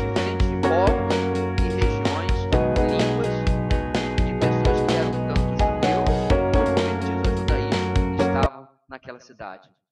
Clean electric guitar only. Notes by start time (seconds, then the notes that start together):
Already playing: C#4 F#4 A#4
0.16 F#3 C#4 F#4 A#4
0.63 F#3 C#4 F#4 A#4
0.88 C#4 F#4 A#4
1.10 F#3 C#4 F#4 A#4
1.34 C#4 F#4 A#4
1.81 C#4 F#4 A#4
2.05 F#3 C#4 F#4 A#4
2.52 B2 D#3 F#3 B3 D#4 G#4
2.76 F#3 B3 D#4 G#4
2.99 F#3 B3 D#4 G#4
3.23 F#3 B3 D#4 G#4
3.70 F#3 B3 D#4 G#4
3.94 F#3 B3 D#4 G#4
4.42 B2 D#3 F#3 B3 D#4 G#4
4.65 F#3 B3 D#4 G#4
4.89 F#3 B3 D#4 G#4
5.13 F#3 B3 D#4 G#4
5.59 F#3 B3 D#4 G#4
5.84 F#3 B3 D#4 G#4
6.31 F#3 C#4 F#4 A#4
6.54 C#4 F#4 A#4
6.77 F#3 C#4 F#4 A#4
7.01 C#4 F#4 A#4
7.49 C#4 F#4 A#4
7.72 F#3 C#4 F#4 A#4
8.19 F#3 C#4 F#4 A#4
8.43 A#4